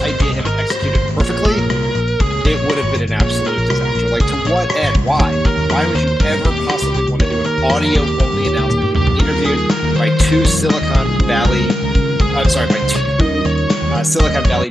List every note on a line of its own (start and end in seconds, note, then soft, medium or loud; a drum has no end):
0.00 0.14 G#1 medium
0.00 1.22 G#2 medium
0.00 1.15 C4 medium
0.00 1.16 G4 medium
0.00 1.16 G#4 medium
0.00 0.22 C5 medium
0.00 1.17 D#5 medium
0.08 closed hi-hat medium
0.20 0.39 C2 medium
0.20 0.28 G#4 medium
0.20 kick medium
0.20 closed hi-hat medium
0.33 closed hi-hat medium
0.45 0.64 G#1 medium
0.45 0.69 A#4 medium
0.45 closed hi-hat medium
0.58 closed hi-hat soft
0.70 1.06 C5 medium
0.70 cross-stick loud
0.70 closed hi-hat medium
0.82 0.92 G1 medium
0.82 closed hi-hat soft
0.95 1.04 G1 medium
0.95 kick medium
0.95 closed hi-hat medium
1.07 1.17 G#1 medium
1.07 closed hi-hat soft
1.18 1.39 A#1 medium
1.18 1.91 A#2 medium
1.18 3.15 A#3 medium
1.18 3.16 F4 medium
1.18 3.16 G#4 medium
1.18 1.44 C#5 loud
1.18 3.17 C#5 medium
1.18 kick loud
1.18 closed hi-hat medium
1.33 closed hi-hat medium
1.45 2.21 A#4 medium
1.45 kick medium
1.45 closed hi-hat medium
1.57 1.67 A#1 medium
1.57 closed hi-hat medium
1.70 1.89 C2 medium
1.70 cross-stick medium
1.70 closed hi-hat medium
1.82 closed hi-hat soft
1.95 2.14 A#1 medium
1.95 closed hi-hat medium
2.08 closed hi-hat medium
2.20 2.39 C#2 medium
2.20 2.46 G#4 medium
2.20 kick medium
2.20 closed hi-hat medium
2.33 closed hi-hat medium
2.45 2.64 A#1 medium
2.45 2.92 C#5 medium
2.45 kick medium
2.45 closed hi-hat medium
2.57 closed hi-hat soft
2.70 cross-stick loud
2.70 closed hi-hat medium
2.82 2.92 G#1 medium
2.82 closed hi-hat soft
2.95 3.04 G1 medium
2.95 closed hi-hat medium
3.07 3.17 G#1 medium
3.07 closed hi-hat soft
3.19 3.39 A#1 loud
3.19 3.91 A#2 medium
3.19 5.15 A#3 medium
3.19 5.16 F4 medium
3.19 5.16 G#4 medium
3.19 3.46 C#5 loud
3.19 5.17 C#5 medium
3.19 kick loud
3.19 closed hi-hat medium
3.33 closed hi-hat medium
3.45 4.17 A#4 medium
3.45 closed hi-hat medium
3.57 3.67 A#1 medium
3.57 closed hi-hat medium
3.70 3.89 C2 medium
3.70 cross-stick medium
3.70 closed hi-hat medium
3.82 closed hi-hat soft
3.95 4.14 A#1 medium
3.95 closed hi-hat medium
4.08 closed hi-hat medium
4.20 4.39 C#2 medium
4.20 4.46 G#4 medium
4.20 kick medium
4.20 closed hi-hat medium
4.33 closed hi-hat soft
4.45 4.64 A#1 medium
4.45 4.92 C#5 medium
4.45 closed hi-hat medium
4.57 closed hi-hat soft
4.70 cross-stick loud
4.70 closed hi-hat medium
4.82 4.92 G#1 medium
4.82 closed hi-hat soft
4.94 5.04 C2 medium
4.94 kick medium
4.94 closed hi-hat medium
5.07 5.16 C#2 medium
5.07 closed hi-hat soft
5.18 5.39 D#2 medium
5.18 5.91 D#3 medium
5.18 7.15 A#3 medium
5.18 7.16 D#4 medium
5.18 7.16 G4 medium
5.18 5.46 C#5 loud
5.18 7.17 C#5 medium
5.18 kick loud
5.18 closed hi-hat medium
5.33 closed hi-hat medium
5.45 5.70 A#4 medium
5.45 kick medium
5.45 closed hi-hat medium
5.57 5.67 D#2 medium
5.57 closed hi-hat soft
5.70 5.89 F2 medium
5.70 5.96 A#4 medium
5.70 cross-stick medium
5.70 closed hi-hat medium
5.82 closed hi-hat soft
5.94 6.13 D#2 medium
5.94 6.21 C5 medium
5.94 closed hi-hat medium
6.08 closed hi-hat medium
6.20 6.39 G2 medium
6.20 6.46 A#4 medium
6.20 kick medium
6.20 closed hi-hat medium
6.32 closed hi-hat medium
6.45 6.64 D#2 medium
6.45 6.70 G4 medium
6.45 kick medium
6.45 closed hi-hat medium
6.57 closed hi-hat medium
6.70 7.06 G4 medium
6.70 cross-stick loud
6.70 closed hi-hat medium
6.82 6.91 C#2 medium
6.82 closed hi-hat soft
6.94 7.04 C2 medium
6.94 closed hi-hat medium
7.07 7.17 C#2 medium
7.07 closed hi-hat medium
7.19 7.39 D#2 medium
7.19 7.91 D#3 medium
7.19 8.42 A#3 medium
7.19 8.43 D#4 medium
7.19 8.43 G4 medium
7.19 8.43 A#4 medium
7.19 7.44 C#5 medium
7.19 kick loud
7.19 closed hi-hat medium
7.33 closed hi-hat medium
7.44 7.96 A#4 medium
7.44 closed hi-hat medium
7.58 7.67 D#2 medium
7.58 closed hi-hat soft
7.70 7.89 F2 medium
7.70 cross-stick medium
7.70 closed hi-hat medium
7.82 closed hi-hat soft
7.95 8.14 D#2 medium
7.95 8.92 G4 medium
7.95 kick medium
7.95 closed hi-hat medium
8.08 closed hi-hat medium
8.20 kick medium
8.20 closed hi-hat medium
8.32 8.42 G2 medium
8.32 closed hi-hat soft
8.45 8.55 D#2 medium
8.45 9.20 A#3 soft
8.45 9.18 D#4 soft
8.45 9.20 G4 soft
8.45 9.21 C#5 soft
8.45 closed hi-hat medium
8.57 8.67 C#2 medium
8.57 closed hi-hat soft
8.70 8.79 D#2 medium
8.70 high tom medium
8.82 mid tom soft
8.95 9.05 C#2 medium
8.95 9.20 G4 medium
8.95 mid tom medium
9.07 9.17 F2 medium
9.07 floor tom medium
9.19 9.39 D#2 medium
9.19 11.18 D#3 medium
9.19 9.91 D#3 medium
9.19 10.42 G3 medium
9.19 11.17 G3 medium
9.19 10.42 D#4 medium
9.19 11.17 F4 medium
9.19 10.43 F4 medium
9.19 9.45 A#4 medium
9.19 10.43 A#4 medium
9.19 kick loud
9.19 crash medium
9.45 9.64 D#2 medium
9.45 9.69 G#4 medium
9.45 closed hi-hat medium
9.57 closed hi-hat medium
9.70 9.96 A#4 medium
9.70 snare medium
9.70 closed hi-hat medium
9.82 9.92 D#2 medium
9.95 10.14 D#3 medium
9.95 10.19 C5 medium
9.95 closed hi-hat medium
10.20 10.39 D#2 medium
10.20 10.46 C5 medium
10.20 kick medium
10.20 closed hi-hat medium
10.32 closed hi-hat soft
10.44 10.64 F2 medium
10.44 11.20 G3 soft
10.44 11.20 D#4 soft
10.44 11.19 F4 soft
10.44 11.20 A#4 soft
10.44 10.53 C#5 medium
10.44 kick medium
10.44 closed hi-hat medium
10.70 10.96 D#5 medium
10.70 snare loud
10.70 closed hi-hat medium
10.81 10.91 D#2 medium
10.95 11.04 A#1 medium
10.95 11.46 G#4 medium
10.95 kick medium
10.95 closed hi-hat medium
11.07 11.17 C2 medium
11.18 11.39 C#2 medium
11.18 11.91 C#3 medium
11.18 13.18 C#3 medium
11.18 13.15 G#3 medium
11.18 13.15 C#4 medium
11.18 13.18 F4 medium
11.18 13.16 F4 medium
11.18 13.18 C5 medium
11.18 13.16 C5 medium
11.18 kick loud
11.18 closed hi-hat medium
11.45 11.64 C#2 medium
11.45 12.21 A#4 medium
11.45 kick medium
11.45 closed hi-hat medium
11.70 snare medium
11.70 closed hi-hat medium
11.82 11.92 C#2 medium
11.95 12.14 C#3 medium
11.95 kick medium
11.95 closed hi-hat medium
12.20 12.39 C#2 medium
12.20 12.44 G#4 medium
12.20 kick medium
12.20 closed hi-hat medium
12.45 12.64 D#2 medium
12.45 12.96 C5 medium
12.45 kick medium
12.45 closed hi-hat medium
12.70 snare loud
12.70 closed hi-hat medium
12.82 12.92 C#2 medium
12.94 13.04 C2 medium
12.94 13.19 C#5 medium
12.94 closed hi-hat medium
13.07 13.16 C#2 medium
13.19 14.65 D#3 medium
13.19 13.91 D#3 medium
13.19 14.65 G3 medium
13.19 14.65 C#4 medium
13.19 14.65 D#4 medium
13.19 14.65 G4 medium
13.19 14.65 A#4 medium
13.19 13.46 D#5 loud
13.19 kick loud
13.19 closed hi-hat medium
13.44 13.63 D#2 medium
13.44 13.92 C#5 medium
13.44 closed hi-hat medium
13.58 closed hi-hat medium
13.70 snare medium
13.70 closed hi-hat medium
13.70 tambourine medium
13.82 13.91 D#2 medium
13.95 14.14 D#3 medium
13.95 closed hi-hat medium
14.20 14.39 D#2 medium
14.20 14.43 D#5 loud
14.20 kick medium
14.20 closed hi-hat medium
14.45 14.64 F2 medium
14.45 14.65 C#5 loud
14.45 kick medium
14.45 closed hi-hat medium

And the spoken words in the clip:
idea had been executed perfectly, it would have been an absolute disaster. Like to what end? Why? Why would you ever possibly want to do an audio only announcement being interviewed by two Silicon Valley uh, sorry, by two uh, Silicon Valley